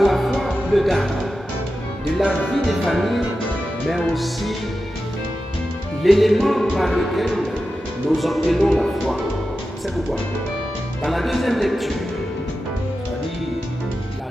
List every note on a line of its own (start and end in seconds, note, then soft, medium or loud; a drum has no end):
0.04 0.33 B1 medium
0.04 0.23 B2 soft
0.04 0.24 F#3 soft
0.04 0.53 F#3 medium
0.04 0.24 A3 soft
0.04 0.53 A3 medium
0.04 0.52 B3 medium
0.04 0.25 D4 soft
0.04 0.52 D4 medium
0.04 0.52 F#4 loud
0.04 0.52 A4 medium
0.04 0.52 D5 loud
0.04 kick soft
0.04 ride medium
0.33 0.61 A1 medium
0.33 0.52 B2 medium
0.33 0.52 F#3 medium
0.33 0.53 A3 medium
0.33 0.53 D4 medium
0.33 kick soft
0.33 hi-hat pedal medium
0.33 ride medium
0.50 0.92 D3 medium
0.50 0.92 G#3 medium
0.50 0.92 C4 medium
0.50 0.92 D4 medium
0.50 0.92 G4 medium
0.50 0.92 C5 medium
0.50 kick medium
0.50 crash medium
0.62 0.90 E1 medium
0.62 0.81 E3 soft
0.62 0.81 C4 soft
0.62 0.82 D4 soft
0.62 0.82 G#4 soft
0.91 1.19 G1 loud
0.91 1.10 E3 medium
0.91 1.10 C4 medium
0.91 1.10 D4 medium
0.91 1.03 G#4 medium
0.91 1.10 G#4 medium
0.91 1.03 C5 medium
0.91 1.03 D5 medium
0.91 1.03 E5 medium
0.91 kick soft
0.91 hi-hat pedal medium
0.91 ride medium
1.00 snare soft
1.08 1.19 D3 medium
1.08 1.19 G3 medium
1.08 1.20 C4 medium
1.08 1.20 E4 medium
1.08 snare soft
1.08 ride medium
1.20 1.48 A1 medium
1.20 1.39 A3 soft
1.20 1.40 C4 soft
1.20 1.40 G4 soft
1.20 1.40 B4 medium
1.20 kick soft
1.20 ride medium
1.48 1.77 B1 medium
1.48 1.64 D3 medium
1.48 1.64 G3 soft
1.48 1.67 A3 medium
1.48 1.64 C4 medium
1.48 1.68 C4 medium
1.48 1.65 E4 medium
1.48 1.68 G4 medium
1.48 1.60 A4 medium
1.48 1.60 B4 medium
1.48 1.69 B4 medium
1.48 1.60 C5 medium
1.48 1.60 G5 medium
1.48 kick soft
1.48 hi-hat pedal medium
1.48 ride medium
1.52 1.67 C3 medium
1.52 1.67 E3 medium
1.52 1.67 G3 medium
1.52 1.67 A3 medium
1.52 1.67 C4 medium
1.52 1.67 E4 medium
1.52 1.67 A4 medium
1.66 1.79 E3 medium
1.66 1.79 G3 medium
1.66 1.79 B3 medium
1.66 1.80 C4 medium
1.66 1.80 E4 medium
1.66 ride medium
1.71 1.80 G3 medium
1.71 1.80 B4 medium
1.77 1.87 A#1 medium
1.77 1.96 A#2 soft
1.77 1.96 E3 medium
1.77 1.97 G3 medium
1.77 1.95 G3 medium
1.77 1.97 C#4 medium
1.77 1.96 C#4 medium
1.77 1.98 E4 soft
1.77 kick soft
1.82 1.96 A#3 medium
1.82 1.96 E4 medium
1.82 1.96 G4 medium
1.82 1.96 C#5 medium
1.87 1.97 G1 medium
1.97 2.06 E1 medium
1.97 2.37 E3 medium
1.97 2.37 G3 medium
1.97 2.37 A#3 medium
1.97 2.37 C4 medium
1.97 2.37 E4 medium
1.97 2.37 G4 medium
1.97 2.37 C5 medium
2.06 2.34 C#2 loud
2.06 2.25 A#2 medium
2.06 2.26 G3 medium
2.06 2.26 C#4 medium
2.06 2.26 E4 medium
2.06 kick soft
2.06 hi-hat pedal medium
2.06 ride medium
2.23 2.62 A3 medium
2.23 2.62 D4 medium
2.23 2.62 G4 medium
2.23 2.62 A4 medium
2.23 2.62 B4 medium
2.23 2.63 B4 medium
2.23 2.62 D5 medium
2.23 2.62 F5 loud
2.23 ride medium
2.33 2.51 D2 medium
2.33 2.53 B2 medium
2.33 2.63 D3 medium
2.33 2.54 F3 soft
2.33 2.63 F3 medium
2.33 2.54 A3 soft
2.33 2.63 B3 medium
2.33 2.55 D4 soft
2.33 kick soft
2.33 ride medium
2.37 2.64 A3 medium
2.37 2.63 D4 medium
2.37 2.63 F4 medium
2.37 2.63 B4 loud
2.52 muted upright bass stroke soft
2.63 2.92 F2 loud
2.63 2.83 B2 medium
2.63 2.84 F3 medium
2.63 2.80 F3 medium
2.63 2.80 A3 medium
2.63 2.82 A3 medium
2.63 2.84 A3 medium
2.63 2.80 B3 medium
2.63 2.80 D4 soft
2.63 2.79 D4 medium
2.63 2.84 D4 medium
2.63 2.80 F4 medium
2.63 2.80 G4 medium
2.63 2.75 A4 medium
2.63 2.80 A4 medium
2.63 2.76 B4 medium
2.63 2.80 B4 medium
2.63 2.76 D5 medium
2.63 2.80 D5 medium
2.63 2.76 F5 loud
2.63 kick soft
2.63 hi-hat pedal medium
2.63 ride medium
2.80 3.08 F3 loud
2.80 3.08 B3 loud
2.80 3.08 B3 medium
2.80 3.08 D4 medium
2.80 3.09 F4 medium
2.80 3.08 A4 loud
2.80 3.08 D5 loud
2.80 snare medium
2.80 ride medium
2.93 3.12 G2 soft
2.93 3.21 G2 medium
2.93 3.13 F3 soft
2.93 3.13 B3 medium
2.93 3.13 E4 medium
3.11 3.22 D3 medium
3.11 3.21 F3 medium
3.11 3.21 A3 medium
3.11 3.21 B3 medium
3.11 3.20 D4 medium
3.11 3.22 F4 medium
3.11 3.21 B4 loud
3.21 3.40 G2 medium
3.21 3.50 A2 medium
3.21 3.41 F3 medium
3.21 3.44 F3 medium
3.21 3.32 A3 medium
3.21 3.44 B3 medium
3.21 3.41 B3 medium
3.21 3.23 D4 medium
3.21 3.32 D4 medium
3.21 3.44 E4 medium
3.21 3.42 E4 medium
3.21 3.32 F4 medium
3.21 3.44 A4 medium
3.21 3.24 B4 medium
3.21 3.32 B4 medium
3.21 3.44 E5 loud
3.21 hi-hat pedal medium
3.40 3.78 C3 medium
3.40 3.78 A3 medium
3.40 3.52 A3 medium
3.40 3.78 D4 medium
3.40 3.52 D4 medium
3.40 3.52 F4 medium
3.40 3.78 G4 medium
3.40 3.78 B4 loud
3.40 3.79 B4 medium
3.40 3.52 C5 loud
3.40 3.78 D5 medium
3.40 3.78 E5 loud
3.40 snare medium
3.50 3.79 E2 medium
3.50 3.69 C3 soft
3.50 3.70 E3 soft
3.50 3.70 B3 soft
3.50 3.99 B3 medium
3.50 3.71 D4 soft
3.50 3.97 E4 medium
3.50 3.99 G4 loud
3.50 kick medium
3.50 crash medium
3.54 3.99 D5 loud
3.80 4.08 D2 medium
3.80 3.99 C3 medium
3.80 3.99 E3 medium
3.80 3.99 B3 medium
3.80 4.00 D4 medium
3.80 kick soft
3.80 snare medium
3.80 hi-hat pedal soft
3.80 ride medium
3.97 4.09 G3 medium
3.97 4.08 A3 medium
3.97 4.08 D4 soft
3.97 4.09 D4 medium
3.97 4.08 E4 medium
3.97 4.08 G4 soft
3.97 4.08 B4 medium
3.97 4.09 C5 loud
3.97 ride soft
4.08 4.37 B1 medium
4.08 4.28 C3 soft
4.08 4.28 E3 soft
4.08 4.39 G3 medium
4.08 4.29 B3 medium
4.08 4.39 D4 medium
4.08 4.38 E4 medium
4.08 4.39 B4 medium
4.08 kick soft
4.08 ride soft
4.12 4.29 D4 medium
4.37 4.66 A1 loud
4.37 4.57 C3 medium
4.37 4.57 E3 medium
4.37 4.55 G3 medium
4.37 4.57 B3 medium
4.37 4.57 D4 medium
4.37 4.55 D4 medium
4.37 4.55 E4 medium
4.37 4.55 B4 loud
4.37 kick soft
4.37 snare medium
4.37 hi-hat pedal medium
4.37 ride medium
4.55 snare medium
4.55 ride medium
4.59 4.97 F3 medium
4.59 4.97 D4 medium
4.59 4.96 A4 medium
4.59 4.97 A#4 loud
4.66 4.95 G1 medium
4.66 4.86 G3 soft
4.66 4.86 A#3 soft
4.66 4.86 F4 soft
4.66 4.87 A4 soft
4.95 5.24 A#1 medium
4.95 5.14 F3 medium
4.95 5.14 G3 medium
4.95 5.14 A#3 medium
4.95 5.14 D4 medium
4.95 5.15 F4 medium
4.95 5.15 A4 medium
4.95 5.14 A4 medium
4.95 kick soft
4.95 snare medium
4.95 hi-hat pedal medium
4.95 ride medium
5.13 5.23 E3 medium
5.13 5.23 A3 medium
5.13 5.23 D4 medium
5.13 5.53 E4 loud
5.13 5.24 G4 medium
5.13 5.52 G4 medium
5.13 ride soft
5.17 5.53 A#3 medium
5.17 5.53 C5 loud
5.24 5.53 C2 medium
5.24 5.44 C3 soft
5.24 5.45 A#3 soft
5.24 5.45 E4 soft
5.24 kick soft
5.24 ride medium
5.29 5.46 A4 medium
5.53 5.81 E2 loud
5.53 5.72 C3 medium
5.53 5.72 A#3 medium
5.53 5.71 A#3 medium
5.53 5.73 E4 medium
5.53 5.71 E4 medium
5.53 5.71 G4 medium
5.53 5.73 A4 medium
5.53 5.71 C5 loud
5.53 kick soft
5.53 snare medium
5.53 hi-hat pedal medium
5.53 ride medium
5.71 5.83 A#3 medium
5.71 5.83 E4 medium
5.71 5.83 G4 medium
5.71 5.82 C5 medium
5.71 ride medium
5.82 6.10 F2 medium
5.82 6.01 F3 soft
5.82 6.30 C4 medium
5.82 6.02 C4 soft
5.82 6.03 D4 soft
5.82 6.30 F4 medium
5.82 6.30 A4 loud
5.82 6.03 A4 soft
5.82 6.30 D5 loud
5.82 kick soft
5.82 ride medium
6.11 6.39 G2 medium
6.11 6.30 F3 medium
6.11 6.30 C4 medium
6.11 6.31 D4 medium
6.11 6.31 A4 medium
6.11 kick soft
6.11 snare medium
6.11 hi-hat pedal medium
6.11 ride medium
6.29 6.40 A3 medium
6.29 6.40 D4 medium
6.29 6.39 F4 medium
6.29 6.41 C5 medium
6.29 ride soft
6.39 6.68 A2 medium
6.39 6.68 E3 medium
6.39 6.58 F3 soft
6.39 6.68 A3 medium
6.39 6.87 A3 medium
6.39 6.59 C4 soft
6.39 6.68 D4 soft
6.39 6.87 D4 medium
6.39 6.60 D4 medium
6.39 6.87 F4 medium
6.39 6.68 G4 medium
6.39 6.60 A4 medium
6.39 6.87 B4 medium
6.39 kick soft
6.39 ride medium
6.69 6.97 E2 medium
6.69 6.86 E3 medium
6.69 6.88 F3 medium
6.69 6.86 A3 medium
6.69 6.88 C4 medium
6.69 6.88 D4 medium
6.69 6.86 D4 medium
6.69 6.89 A4 medium
6.69 6.86 A4 medium
6.69 kick soft
6.69 snare medium
6.69 hi-hat pedal medium
6.69 ride medium
6.87 7.26 F#3 medium
6.87 7.26 B3 medium
6.87 7.26 D4 medium
6.87 7.26 A4 loud
6.87 kick medium
6.87 crash medium
6.97 7.26 F#2 medium
6.97 7.16 B2 soft
6.97 7.14 E3 medium
6.97 7.17 F#3 soft
6.97 7.14 A3 medium
6.97 7.18 A3 soft
6.97 7.14 D4 medium
6.97 7.18 D4 soft
6.97 7.15 F#4 medium
7.26 7.55 A2 medium
7.26 7.45 B2 medium
7.26 7.44 E3 medium
7.26 7.46 F#3 medium
7.26 7.46 A3 medium
7.26 7.44 A3 medium
7.26 7.44 C#4 medium
7.26 7.46 D4 medium
7.26 7.44 G#4 medium
7.26 kick soft
7.26 snare medium
7.26 hi-hat pedal medium
7.26 ride medium
7.45 7.84 G#3 medium
7.45 7.84 D4 medium
7.45 7.84 F4 medium
7.45 7.84 B4 loud
7.45 ride soft
7.56 7.84 E2 medium
7.56 7.75 E3 soft
7.56 7.75 G#3 soft
7.56 7.76 D4 soft
7.56 7.76 F4 medium
7.56 kick soft
7.56 ride medium
7.84 8.13 D2 loud
7.84 8.03 E3 medium
7.84 8.04 G#3 medium
7.84 8.12 G#3 medium
7.84 8.12 D4 medium
7.84 8.04 D4 medium
7.84 8.12 F4 medium
7.84 8.04 F4 medium
7.84 8.12 B4 medium
7.84 kick soft
7.84 snare medium
7.84 hi-hat pedal medium
7.84 ride medium
8.03 ride soft
8.13 8.30 C2 medium
8.13 8.32 A3 soft
8.13 8.30 A3 medium
8.13 8.61 C4 medium
8.13 8.33 C4 soft
8.13 8.30 D4 soft
8.13 8.61 G4 medium
8.13 8.30 G4 soft
8.13 8.34 G4 soft
8.13 8.30 B4 medium
8.13 8.61 B4 medium
8.13 8.34 B4 soft
8.13 8.61 D5 medium
8.13 kick soft
8.13 ride medium
8.31 muted upright bass stroke soft
8.43 8.71 B1 medium
8.43 8.62 A3 medium
8.43 8.62 C4 medium
8.43 8.63 G4 medium
8.43 8.63 B4 medium
8.43 kick soft
8.43 snare medium
8.43 hi-hat pedal medium
8.43 ride medium
8.60 8.71 G3 medium
8.60 8.71 B3 medium
8.60 8.71 E4 medium
8.60 8.72 C5 medium
8.60 ride medium
8.71 9.00 D2 medium
8.71 9.05 G3 medium
8.71 8.91 A3 soft
8.71 9.05 C4 medium
8.71 8.91 C4 soft
8.71 9.05 E4 medium
8.71 8.92 G4 medium
8.71 9.05 B4 medium
8.71 8.92 B4 soft
8.71 kick soft
8.71 ride medium
9.00 9.11 C2 medium
9.00 9.20 A3 medium
9.00 9.20 C4 medium
9.00 9.21 G4 medium
9.00 9.21 B4 medium
9.00 kick soft
9.00 snare medium
9.00 hi-hat pedal medium
9.00 ride medium
9.11 9.20 A1 medium
9.18 9.29 G1 medium
9.18 9.56 F3 medium
9.18 9.56 B3 medium
9.18 9.56 D4 medium
9.18 9.56 A4 medium
9.18 ride medium
9.29 9.58 G1 medium
9.29 9.49 G3 soft
9.29 9.49 B3 soft
9.29 9.50 F4 soft
9.29 9.50 A4 soft
9.29 kick soft
9.29 ride medium
9.58 9.68 A1 medium
9.58 9.75 F3 medium
9.58 9.78 G3 medium
9.58 9.75 B3 medium
9.58 9.78 B3 medium
9.58 9.75 D4 medium
9.58 9.78 F4 medium
9.58 9.75 G4 medium
9.58 9.79 A4 medium
9.58 kick soft
9.58 snare medium
9.58 hi-hat pedal medium
9.58 ride medium
9.68 9.77 G1 medium
9.77 9.87 F1 medium
9.77 ride soft
9.87 10.16 F1 medium
9.87 10.07 G3 soft
9.87 10.08 B3 medium
9.87 kick soft
9.87 ride medium
9.92 10.08 F4 medium
9.92 10.09 A4 medium
10.06 ride soft
10.16 10.44 G1 medium
10.16 10.35 G3 medium
10.16 10.43 A3 medium
10.16 10.36 B3 medium
10.16 10.44 D4 medium
10.16 10.43 F4 medium
10.16 10.36 F4 medium
10.16 10.36 A4 medium
10.16 10.43 C5 loud
10.16 kick soft
10.16 snare medium
10.16 hi-hat pedal medium
10.16 ride medium
10.33 10.44 A3 medium
10.33 10.44 D4 medium
10.33 10.44 G4 medium
10.33 10.44 B4 medium
10.33 ride medium
10.45 10.73 C2 medium
10.45 10.65 C3 soft
10.45 10.65 E3 soft
10.45 10.89 B3 medium
10.45 10.65 B3 medium
10.45 10.66 D4 soft
10.45 10.89 E4 loud
10.45 10.89 G4 loud
10.45 10.89 D5 loud
10.45 kick soft
10.45 ride medium
10.74 11.02 B1 medium
10.74 10.93 C3 medium
10.74 10.94 E3 medium
10.74 10.94 B3 medium
10.74 10.94 D4 medium
10.74 kick soft
10.74 snare medium
10.74 hi-hat pedal soft
10.74 ride medium
10.93 11.04 G3 medium
10.93 11.04 D4 medium
10.93 11.04 E4 medium
10.93 11.04 C5 medium
10.93 ride soft
11.03 11.31 C2 medium
11.03 11.22 C3 soft
11.03 11.22 E3 medium
11.03 11.51 G3 medium
11.03 11.22 B3 medium
11.03 11.23 D4 medium
11.03 11.50 D4 medium
11.03 11.51 E4 medium
11.03 11.51 B4 loud
11.03 kick soft
11.03 ride medium
11.32 11.60 E2 loud
11.32 11.51 C3 medium
11.32 11.51 E3 medium
11.32 11.52 B3 medium
11.32 11.52 D4 medium
11.32 kick soft
11.32 snare medium
11.32 hi-hat pedal medium
11.32 ride medium
11.51 11.90 F3 medium
11.51 11.90 C4 medium
11.51 11.91 D4 medium
11.51 11.90 G4 loud
11.51 ride soft
11.61 11.89 D2 medium
11.61 11.80 D3 soft
11.61 11.80 A3 soft
11.61 11.81 C4 soft
11.61 11.81 F4 soft
11.61 kick soft
11.61 ride medium
11.90 12.17 F2 medium
11.90 12.09 D3 medium
11.90 12.09 F3 medium
11.90 12.09 A3 medium
11.90 12.08 C4 medium
11.90 12.10 C4 medium
11.90 12.09 D4 medium
11.90 12.10 F4 medium
11.90 12.08 A4 medium
11.90 kick soft
11.90 snare medium
11.90 hi-hat pedal soft
11.90 ride medium
12.09 12.62 G3 medium
12.09 12.62 D4 medium
12.09 12.63 F4 medium
12.09 12.63 A4 medium
12.09 ride soft
12.18 12.46 G2 medium
12.18 12.37 G2 medium
12.18 12.37 F3 soft
12.18 12.38 B3 soft
12.18 12.39 D4 soft
12.37 high tom medium
12.47 12.66 G2 medium
12.47 12.75 D3 loud
12.47 12.67 F3 medium
12.47 12.67 B3 medium
12.47 12.67 D4 medium
12.47 hi-hat pedal soft
12.47 high tom medium
12.65 12.75 C3 medium
12.65 12.75 A3 medium
12.65 12.75 D4 medium
12.65 12.75 G4 medium
12.65 12.76 B4 medium
12.65 floor tom medium
12.75 13.04 G2 medium
12.75 12.95 C3 soft
12.75 12.95 E3 soft
12.75 12.96 B3 soft
12.75 12.98 C4 medium
12.75 13.90 D4 medium
12.75 12.96 D4 soft
12.75 13.91 B4 medium
12.75 13.91 C5 medium
12.75 13.90 E5 medium
12.75 kick medium
12.75 crash medium
12.96 13.24 B3 medium
13.05 13.33 D2 medium
13.05 13.24 C3 medium
13.05 13.25 E3 medium
13.05 13.25 B3 medium
13.05 13.25 D4 medium
13.05 kick soft
13.05 hi-hat pedal soft
13.05 ride medium
13.23 snare medium
13.23 ride soft
13.32 13.62 C2 medium
13.32 13.52 C3 medium
13.32 13.52 E3 soft
13.32 13.53 B3 medium
13.32 13.53 D4 soft
13.32 kick soft
13.32 ride medium
13.62 13.91 B1 medium
13.62 13.81 C3 medium
13.62 13.81 E3 medium
13.62 13.82 B3 medium
13.62 13.82 D4 medium
13.62 kick soft
13.62 hi-hat pedal medium
13.62 ride medium
13.80 13.90 G3 medium
13.80 13.91 C4 medium
13.80 13.91 F4 medium
13.80 13.91 A4 medium
13.80 ride soft
13.91 14.19 G1 medium
13.91 14.10 G3 medium
13.91 14.11 A#3 soft
13.91 14.20 F4 medium
13.91 14.11 F4 soft
13.91 14.20 A4 medium
13.91 14.12 A4 soft
13.91 14.20 A#4 medium
13.91 14.20 G5 medium
13.91 kick soft
13.91 ride medium
14.01 snare soft
14.10 snare soft